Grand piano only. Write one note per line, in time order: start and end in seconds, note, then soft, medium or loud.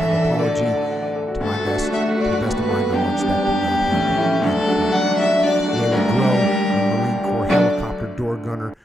0.00 1.38 D2 medium
0.00 0.20 A2 medium
0.11 0.33 D4 medium
0.24 0.46 F#4 medium
0.38 0.59 A4 medium
0.51 0.72 D5 medium
0.65 0.85 F#5 medium
0.77 0.98 A5 medium
0.90 1.11 F#5 medium
1.03 1.24 D5 medium
1.16 1.37 A4 medium
1.28 1.42 F#4 medium
1.41 1.66 D2 medium
1.67 1.89 D4 medium
1.67 1.90 F#4 medium
1.67 1.90 A4 medium
1.91 2.14 D4 medium
1.91 2.15 F#4 medium
1.91 2.15 A4 medium
2.17 2.40 D4 medium
2.17 2.41 F#4 medium
2.17 2.41 A4 medium
2.42 2.68 D#2 medium
2.68 2.91 B3 medium
2.68 2.92 F#4 medium
2.68 2.92 A4 medium
2.93 3.18 E2 medium
3.19 3.41 B3 medium
3.19 3.41 D4 medium
3.19 3.42 G4 medium
3.43 3.66 B3 medium
3.43 3.66 D4 medium
3.43 3.66 G4 medium
3.68 3.91 B3 medium
3.68 3.91 D4 medium
3.68 3.91 G4 medium
3.92 4.17 A2 medium
4.17 4.40 A3 medium
4.17 4.40 C#4 medium
4.17 4.40 E4 medium
4.42 4.66 D2 loud
4.67 4.90 A3 medium
4.67 4.90 D4 medium
4.67 4.90 F#4 medium
4.93 5.15 A3 medium
4.93 5.16 D4 medium
4.93 5.16 F#4 medium
5.19 5.41 A3 medium
5.19 5.41 D4 medium
5.19 5.41 F#4 medium
5.43 5.66 A3 medium
5.43 5.66 D4 medium
5.43 5.66 F#4 medium
5.68 5.91 A3 medium
5.68 5.91 D4 medium
5.68 5.91 F#4 loud
5.92 6.18 D2 loud
6.18 6.42 G3 medium
6.18 6.42 D4 medium
6.18 6.42 G4 loud
6.44 6.68 G3 medium
6.44 6.68 D4 medium
6.44 6.68 G4 medium
6.70 6.94 G3 medium
6.70 6.94 D4 medium
6.70 6.94 G4 medium
6.97 7.21 G3 medium
6.97 7.21 D4 medium
6.97 7.21 G4 medium
7.23 7.47 G3 medium
7.23 7.47 D4 medium
7.23 7.48 G4 medium
7.49 7.79 D2 medium
7.49 7.79 D3 loud
7.49 7.79 A3 medium
7.49 7.79 D4 medium
7.49 7.79 F#4 medium
7.49 7.79 D5 medium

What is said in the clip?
of apology. To my best, to the best of my knowledge, that did not happen. End quote. Larry Groh, a Marine Corps helicopter door gunner